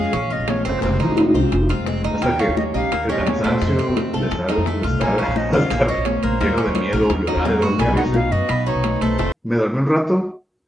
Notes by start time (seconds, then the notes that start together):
Already playing: F3 G#3 C#4 F4 G#4 F5
0.13 A#1 C#4, muted steel-string acoustic guitar stroke, high bongo, high conga, high timbale
0.30 G#3 C#4 F4 D#5, high conga
0.39 A#1
0.47 F3 G#3 C#4 F4 C#5, high bongo, low bongo, high conga, high timbale, low timbale
0.65 F#1 C4 C5, high conga, high timbale
0.82 F1 C3 D#3 G#3 C4 F4, high bongo, high conga
1.00 D#4, high bongo, high conga, high timbale
1.08 F1
1.17 high bongo, high conga, high timbale
1.34 C2 D#3 G#3 C4 F4 C5, high bongo, high conga
1.52 F1, muted steel-string acoustic guitar stroke, high bongo, high conga, high timbale
1.69 D#3 G#3 C4 F4, high conga, high timbale
1.78 F1
1.86 D#3 G#3 C4 F4, high bongo, low bongo, high conga
2.04 D2 D#4, high bongo, high conga, high timbale
2.21 D#2 D#3 G3 A#3 C#4 G4 G5, high bongo, high conga, high timbale
2.39 C#4 F5, high conga, high timbale
2.48 D#2
2.57 D#5, high bongo, high conga
2.74 A#1 G3 C#4 D#4 G4 F5
2.92 D#2 A#3, muted steel-string acoustic guitar stroke, high bongo, high conga, high timbale
3.09 G3 C#4 G4 D#5, high conga
3.18 D#2
3.27 D#3 G3 C#4 G4 C#5, high bongo, low bongo, high conga, high timbale, low timbale
3.44 D#2 A3 C5, high conga, high timbale
3.61 F2 C3 D#3 A3 C4 F4, high bongo, high conga
3.79 C4, high bongo, high conga, high timbale
3.88 F2
3.97 high bongo, high conga, high timbale
4.13 C2 D#3 A3 C4 F4 A4, high bongo, high conga
4.31 F2, muted steel-string acoustic guitar stroke, high bongo, high conga, high timbale
4.48 D#3 A3 C4 D#4 F4, high conga, high timbale
4.57 F2
4.65 D#3 A3 C4 F4, high bongo, low bongo, high conga
4.83 C2 F4, high bongo, high conga, high timbale
5.00 A#1 F3 A#3 C#4 F4 C5 G#5, high bongo, high conga, high timbale
5.18 C#4 F5, high conga, high timbale
5.27 A#1
5.36 D#5, high bongo, high conga
5.52 F2 A#3 C#4 F4 C5 F5
5.70 A#1 A#3, muted steel-string acoustic guitar stroke, high bongo, high conga, high timbale
5.88 A#3 C#4 F4 C5 D#5, high conga
5.97 A#1
6.05 A#3 C#4 F4 C5 C#5, high bongo, low bongo, high conga, high timbale, low timbale
6.23 A#1 A#3 C5, high conga, high timbale
6.40 D#2 D#3 A#3 C#4 F#4, high bongo, high conga
6.58 C#4, high bongo, high timbale
6.66 D#2
6.75 high bongo, high conga, high timbale
6.92 A#1 A#3 C#4 F#4 A#4, high bongo, high conga
7.09 D#2, muted steel-string acoustic guitar stroke, high bongo, high conga, high timbale
7.27 A#3 C#4 D#4 F#4, high timbale
7.36 D#2
7.44 D#3 A#3 C#4, high bongo, low bongo, high conga, low timbale
7.62 F#2 F#4, high bongo, high conga, high timbale
7.78 B1 B2 F#3 B3 D#4 F#4 G#5, high bongo, high conga, high timbale
7.97 D#4 F#5, high timbale
8.05 B1
8.14 F5, high bongo, high conga
8.32 F#2 F#3 B3 D#4 F#4 D#5
8.48 B1 B3, muted steel-string acoustic guitar stroke, high bongo, high conga, high timbale
8.66 F#3 B3 D#4 F#4 C#5, high conga
8.75 B1
8.83 F#3 D#4 F#4, high bongo, low bongo, high conga, high timbale
9.01 B1 A3 C5, high conga, high timbale
9.17 F1 C3 D#3 A3 C4 F4, high bongo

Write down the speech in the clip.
sí. Acá, hasta que el cansancio de estar, de estar, estar lleno de miedo, ¿Te llorando, triste. Me dormí un rato